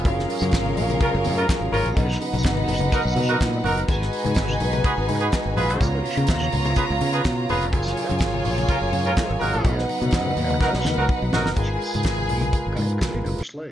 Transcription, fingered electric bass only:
X:1
M:4/4
L:1/16
Q:1/4=125
K:G#dor
V:1 name="Fingered electric bass" clef=bass
F,,,2 z F,, G,,,2 A,,,2 z F,,, F,,2 z G,,, G,,, A,,, | B,,,2 z B,,, G,,,2 F,,,2 z B,,, B,,2 A,,2 F,,,2 | G,,,2 z G,, G,,,2 B,,,2 z G,,, G,,2 z G,,, A,,, B,,, | C,,2 z C, D,,2 C,,2 z C,, C,2 B,,2 E,,,2 |
F,,,2 z F,, G,,,2 A,,,2 z F,,, F,,2 z G,,, G,,, A,,, | B,,,2 z B,, F,,2 D,,2 z B,,, D,, C,, z B,,, A,,, F,,, | G,,,2 z G,, G,,,2 B,,,2 z G,,, G,,2 z G,,, F,,, E,,, |]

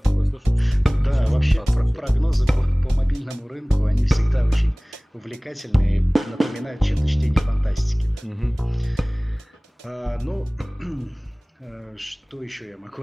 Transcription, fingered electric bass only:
X:1
M:4/4
L:1/16
Q:"Swing 16ths" 1/4=74
K:Gm
V:1 name="Fingered electric bass" clef=bass
G,,, z B,,, G,,, G,,, B,,, D,, z B,,, z A,,, G,,, F,,,2 F,,, z | z2 G,,,2 A,,,3 z4 z F,,,2 z2 | z G,,, D,,2 G,,,2 A,,,2 z B,,, B,,,2 A,,,2 z2 | z G,,, B,,,2 G,,,2 A,,,2 z G,,, F,,,2 G,,,4 |]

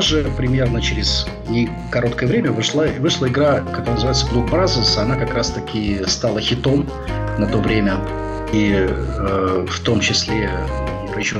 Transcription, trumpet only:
X:1
M:4/4
L:1/8
Q:1/4=150
K:Fm
V:1 name="Trumpet"
z8 | z8 | z2 F A2 B2 =A- | =A4- A z3 |
z2 C E2 F2 E- | E4- E z3 | z2 G B2 c2 B |]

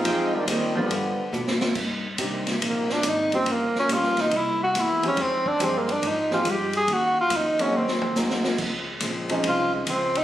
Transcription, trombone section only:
X:1
M:4/4
L:1/8
Q:"Swing" 1/4=141
K:Gphr
V:1 name="Trombone section" clef=bass
[A,CEF] [E,G,B,D] [E,G,A,C] [D,F,G,_C]3 z2 | [K:Cm] z8 | z8 | z8 |
z8 | z8 |]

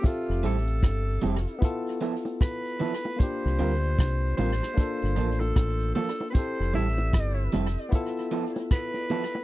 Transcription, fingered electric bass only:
X:1
M:4/4
L:1/16
Q:"Swing 16ths" 1/4=76
K:F
V:1 name="Fingered electric bass" clef=bass
z F,,, A,,,2 G,,,2 F,,, z8 z | z C,, D,,2 C,,2 A,,, z2 G,,, A,,,2 A,,,2 z2 | z F,,, A,,,2 G,,,2 F,,, z8 z |]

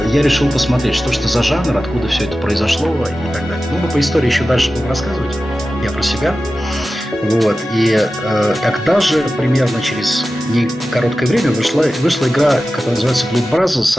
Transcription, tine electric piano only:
X:1
M:4/4
L:1/8
Q:"Swing 16ths" 1/4=106
K:F#m
V:1 name="Tine electric piano"
[DEAc]8 | [B,EGB]8 | [CFGB]8 | z [EFAc] z6 |
z [DEAc] z6 | z [B,EGB] z3 [B,EGB] z2 |]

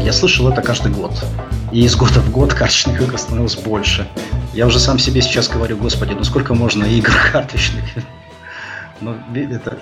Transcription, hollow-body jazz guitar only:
X:1
M:4/4
L:1/16
Q:"Swing 16ths" 1/4=102
K:Ador
V:1 name="Hollow-body jazz guitar"
[CGBe] z2 [CGBf] z [CGBe] z3 [CGBe] z4 [CGBe] z | [DFAd] z2 [DFAd] z [DFAd] z3 [DFAd] z4 z [DFAd] | [DFAd] z2 [DFAe] z [DFAd] z3 [DFAd] z4 [DFAd] z | [CGBe] z2 [CGBe] z12 |]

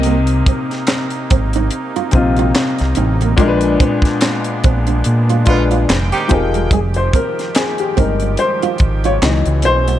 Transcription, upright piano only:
X:1
M:4/4
L:1/16
Q:"Swing 16ths" 1/4=72
K:Fm
V:1 name="Upright piano"
[C,CEB]6 z4 [C,CEF]6 | [B,,A,=DB_c]8 z2 [B,,A,Dc]2 z2 [F,EGAB]2 | A c B2 A G B2 c3 d3 c2 |]
V:2 name="Upright piano" clef=bass
z16 | z16 | z6 [G,A,E]6 [_C,_F,E]4 |]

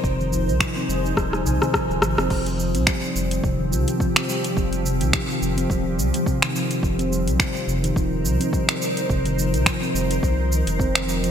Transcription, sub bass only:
X:1
M:4/4
L:1/16
Q:"Swing 16ths" 1/4=106
K:Fm
V:1 name="Sub bass" clef=bass
F,,,3 C,, z2 F,,,2 E,,,2 C,, z2 E,,, A,,, F,,, | F,,,3 C,, z2 F,,,2 E,,,2 C,, z4 z | F,,,3 C,, z2 F,,,2 E,,,2 C,, z4 z | F,,,3 C,, z2 F,,,2 E,,,2 C,, z4 z |
F,,,3 C,, z2 F,,,2 C,,3 F,,,4- F,,, |]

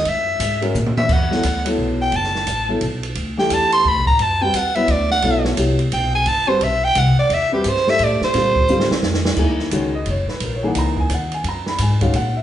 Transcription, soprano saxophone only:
X:1
M:3/4
L:1/8
Q:"Swing" 1/4=174
K:Gbmix
V:1 name="Soprano saxophone"
f3 z2 f | [K:Bphr] f3 z2 g | a3 z3 | z g a c' b ^a |
a g f e d f- | f z3 g ^g | a c e g f d | e G c e d c- |
c4 z2 | [K:Ebphr] z6 | z6 | z6 |]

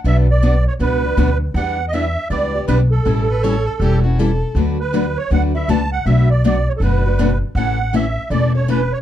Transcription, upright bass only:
X:1
M:4/4
L:1/8
Q:"Swing" 1/4=160
K:Bm
V:1 name="Upright bass" clef=bass
B,,,4 C,,2 D,,2 | E,,4 C,,2 B,,,2 | A,,,4 E,,,4 | D,,4 D,,2 C,,2 |
B,,,4 F,,,4 | A,,,4 E,,,4 |]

